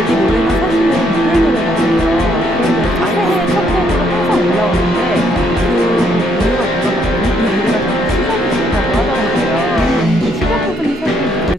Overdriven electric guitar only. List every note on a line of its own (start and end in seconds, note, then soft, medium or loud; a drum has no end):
0.08 0.26 A2 loud
0.08 0.28 E3 loud
0.08 0.29 A3 loud
0.27 0.47 A2 medium
0.27 0.49 E3 medium
0.27 0.51 A3 loud
0.48 0.68 A2 loud
0.48 0.70 E3 loud
0.48 0.71 A3 loud
0.69 0.89 A2 loud
0.69 0.90 E3 loud
0.69 0.92 A3 loud
0.90 1.12 A2 medium
0.90 1.13 E3 medium
0.90 1.15 A3 loud
1.13 1.33 A2 medium
1.13 1.34 E3 loud
1.13 1.36 A3 loud
1.35 1.54 A2 loud
1.35 1.55 E3 loud
1.35 1.57 A3 loud
1.55 1.75 A2 loud
1.55 1.76 E3 loud
1.55 1.78 A3 loud
1.76 1.97 A2 medium
1.76 1.98 E3 medium
1.76 2.00 A3 loud
1.98 2.17 A2 medium
1.98 2.19 E3 medium
1.98 2.20 A3 medium
2.18 2.38 A2 medium
2.18 2.40 E3 loud
2.18 2.41 A3 loud
2.39 2.60 A2 medium
2.39 2.61 E3 loud
2.39 2.63 A3 loud
2.61 2.82 A2 medium
2.61 2.82 E3 loud
2.61 6.14 A3 medium
2.82 3.03 F2 loud
2.82 3.03 C3 loud
2.82 3.05 F3 loud
3.04 3.25 F2 loud
3.04 3.25 C3 loud
3.04 3.27 F3 loud
3.25 3.46 F2 medium
3.25 3.47 C3 medium
3.25 3.49 F3 loud
3.47 3.67 F2 medium
3.47 3.67 C3 loud
3.47 3.69 F3 medium
3.67 3.87 F2 medium
3.67 3.88 C3 medium
3.67 3.90 F3 medium
3.89 4.07 F2 loud
3.89 4.08 C3 loud
3.89 4.09 F3 loud
4.08 4.28 F2 medium
4.08 4.29 C3 medium
4.08 4.30 F3 loud
4.29 4.49 F2 medium
4.29 4.50 C3 medium
4.29 4.51 F3 loud
4.50 4.70 F2 medium
4.50 4.70 C3 loud
4.50 4.71 F3 loud
4.71 4.92 F2 loud
4.71 4.94 C3 loud
4.71 4.94 F3 loud
4.93 5.13 F2 medium
4.93 5.14 C3 medium
4.93 5.15 F3 loud
5.14 5.33 F2 medium
5.14 5.35 C3 medium
5.14 5.36 F3 medium
5.35 5.54 F2 medium
5.35 5.55 C3 medium
5.35 5.56 F3 medium
5.56 5.75 F2 loud
5.56 5.76 C3 loud
5.56 5.77 F3 loud
5.76 5.96 F2 loud
5.76 5.98 C3 medium
5.76 5.98 F3 loud
5.98 6.18 F2 medium
5.98 6.19 C3 medium
5.98 6.20 F3 loud
6.19 6.39 F2 medium
6.19 6.38 C3 loud
6.19 6.40 F3 medium
6.39 6.61 C3 loud
6.39 6.62 G3 medium
6.39 6.63 C4 loud
6.61 6.82 C3 loud
6.61 6.83 G3 medium
6.61 6.84 C4 loud
6.83 7.02 C3 medium
6.83 7.03 G3 medium
6.83 7.04 C4 loud
7.02 7.23 C3 medium
7.02 7.24 G3 medium
7.02 7.26 C4 medium
7.24 7.44 C3 loud
7.24 7.46 G3 loud
7.24 7.47 C4 loud
7.45 7.65 C3 loud
7.45 7.66 G3 medium
7.45 7.68 C4 loud
7.66 7.86 C3 medium
7.66 7.87 G3 loud
7.66 7.89 C4 loud
7.87 8.08 C3 medium
7.87 8.08 G3 medium
7.87 8.09 C4 loud
8.09 8.28 C3 loud
8.09 8.30 G3 loud
8.09 8.31 C4 loud
8.30 8.50 C3 medium
8.30 8.51 G3 loud
8.30 8.52 C4 loud
8.51 8.70 C3 medium
8.51 8.71 G3 medium
8.51 8.72 C4 medium
8.71 8.91 C3 medium
8.71 8.92 G3 medium
8.71 8.93 C4 medium
8.92 9.12 C3 loud
8.92 9.13 G3 medium
8.92 9.13 C4 loud
9.13 9.32 C3 medium
9.13 9.33 G3 medium
9.13 9.34 C4 loud
9.33 9.53 C3 medium
9.33 9.54 G3 medium
9.33 9.55 C4 loud
9.54 9.75 C3 medium
9.54 9.77 G3 medium
9.54 9.77 C4 medium
9.76 9.97 A2 medium
9.76 9.98 E3 medium
9.76 9.99 A3 loud
9.98 10.16 A2 medium
9.98 10.16 E3 medium
10.41 10.62 D3 medium
10.41 10.63 A3 medium
10.41 10.63 D4 medium
10.63 muted overdriven electric guitar stroke medium
10.85 muted overdriven electric guitar stroke medium
11.07 11.48 G2 medium
11.07 11.48 D3 loud
11.07 11.49 G3 loud
11.48 11.54 A2 loud
11.48 11.54 E3 loud
11.48 11.54 A3 loud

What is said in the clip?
이 노래가 사실은 이별 노래라고 해요. 그런데도 아이고. 새해 첫 곡으로 항상 올라오는데 음. 그곡 이유가 뭔가 봤더니 이 노래가 정말 시작이 좋다고 하더라고요. 음, 음. 이 시작 부분이 사실 그